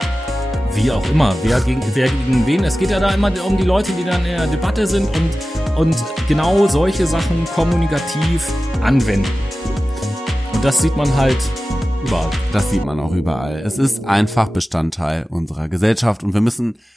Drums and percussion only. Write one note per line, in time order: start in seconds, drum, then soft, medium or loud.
0.02 kick loud
0.02 clap loud
0.02 closed hi-hat medium
0.28 open hi-hat loud
0.42 closed hi-hat medium
0.54 kick loud
0.54 closed hi-hat medium
0.67 high conga medium
0.79 open hi-hat loud
0.93 closed hi-hat soft
0.93 high conga medium
1.05 kick loud
1.05 clap loud
1.05 closed hi-hat medium
1.31 open hi-hat loud
1.44 closed hi-hat soft
1.44 high conga medium
1.56 kick loud
1.56 closed hi-hat medium
1.82 open hi-hat loud
1.96 closed hi-hat soft
2.07 kick loud
2.07 clap loud
2.07 closed hi-hat medium
2.33 open hi-hat loud
2.33 high conga medium
2.33 low conga medium
2.47 closed hi-hat soft
2.59 kick loud
2.59 closed hi-hat medium
2.73 high conga medium
2.84 open hi-hat loud
2.99 closed hi-hat soft
2.99 high conga medium
3.10 kick loud
3.10 clap loud
3.10 closed hi-hat medium
3.36 open hi-hat loud
3.50 closed hi-hat soft
3.61 kick loud
3.61 closed hi-hat medium
3.87 clap medium
3.87 open hi-hat loud
3.87 low conga medium
4.01 closed hi-hat soft
4.12 kick loud
4.12 clap loud
4.12 closed hi-hat medium
4.38 open hi-hat loud
4.52 closed hi-hat soft
4.64 kick loud
4.64 closed hi-hat medium
4.64 shaker soft
4.77 high conga medium
4.89 open hi-hat loud
4.89 shaker medium
5.04 closed hi-hat soft
5.04 high conga medium
5.04 shaker soft
5.15 kick loud
5.15 clap loud
5.15 closed hi-hat medium
5.15 shaker soft
5.41 open hi-hat loud
5.41 shaker medium
5.55 closed hi-hat soft
5.55 high conga medium
5.55 shaker soft
5.66 kick loud
5.66 closed hi-hat medium
5.66 shaker soft
5.92 open hi-hat loud
5.92 shaker medium
6.06 closed hi-hat soft
6.06 shaker soft
6.18 kick loud
6.18 clap loud
6.18 closed hi-hat medium
6.18 shaker soft
6.43 open hi-hat loud
6.43 high conga medium
6.43 low conga medium
6.43 shaker medium
6.58 closed hi-hat soft
6.58 shaker soft
6.69 kick loud
6.69 closed hi-hat medium
6.69 shaker soft
6.84 high conga medium
6.95 open hi-hat loud
6.95 shaker medium
7.09 closed hi-hat medium
7.09 high conga medium
7.09 shaker soft
7.20 kick loud
7.20 clap loud
7.20 closed hi-hat medium
7.20 shaker soft
7.46 open hi-hat medium
7.46 shaker medium
7.60 closed hi-hat medium
7.60 shaker soft
7.72 kick loud
7.72 closed hi-hat medium
7.72 shaker soft
7.97 clap medium
7.97 open hi-hat loud
7.97 low conga medium
7.97 shaker medium
8.11 closed hi-hat medium
8.11 shaker soft
8.23 kick loud
8.23 clap loud
8.23 closed hi-hat medium
8.23 shaker soft
8.49 open hi-hat loud
8.49 shaker medium
8.63 closed hi-hat soft
8.63 shaker soft
8.74 kick loud
8.74 closed hi-hat medium
8.74 shaker soft
8.88 high conga medium
9.00 open hi-hat loud
9.00 shaker medium
9.14 closed hi-hat medium
9.14 high conga medium
9.14 shaker soft
9.25 kick loud
9.25 clap loud
9.25 closed hi-hat medium
9.25 shaker soft
9.51 open hi-hat medium
9.51 shaker medium
9.65 closed hi-hat medium
9.65 high conga medium
9.65 shaker soft
9.77 kick loud
9.77 closed hi-hat medium
9.77 shaker soft
10.02 open hi-hat loud
10.02 shaker medium
10.16 closed hi-hat medium
10.16 shaker soft
10.28 kick loud
10.28 clap loud
10.28 closed hi-hat medium
10.28 shaker soft
10.53 open hi-hat loud
10.53 high conga medium
10.53 low conga medium
10.53 shaker medium
10.68 closed hi-hat medium
10.68 shaker soft
10.79 kick loud
10.79 closed hi-hat medium
10.79 shaker soft
10.93 high conga medium
11.05 open hi-hat loud
11.05 shaker medium
11.19 closed hi-hat medium
11.19 high conga medium
11.19 shaker soft
11.30 kick loud
11.30 clap loud
11.30 closed hi-hat medium
11.30 shaker soft
11.56 open hi-hat loud
11.56 shaker medium
11.70 closed hi-hat medium
11.70 high conga medium
11.70 low conga medium
11.70 shaker soft
11.82 kick loud
11.82 closed hi-hat medium
11.82 shaker soft
12.07 clap medium
12.07 open hi-hat medium
12.07 low conga medium
12.07 shaker medium
12.22 closed hi-hat medium
12.22 shaker soft
12.33 kick loud
12.33 clap loud
12.33 closed hi-hat medium
12.33 shaker soft
12.59 open hi-hat loud
12.59 shaker medium
12.73 closed hi-hat medium
12.73 shaker soft
12.99 high conga medium
13.10 muted conga soft
13.10 low conga medium
13.10 shaker medium
13.24 high conga medium
13.35 muted conga medium
13.62 shaker medium
13.75 muted conga soft
13.75 high conga medium
14.01 muted conga medium
14.13 shaker medium
14.27 shaker soft
14.39 muted conga medium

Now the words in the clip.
Wie auch immer, wer gegen, wer gegen wen. Es geht ja da immer um die Leute, die dann in der Debatte sind und, und genau solche Sachen kommunikativ anwenden. Und das sieht man halt überall. Das sieht man auch überall. Es ist einfach Bestandteil unserer Gesellschaft und wir müssen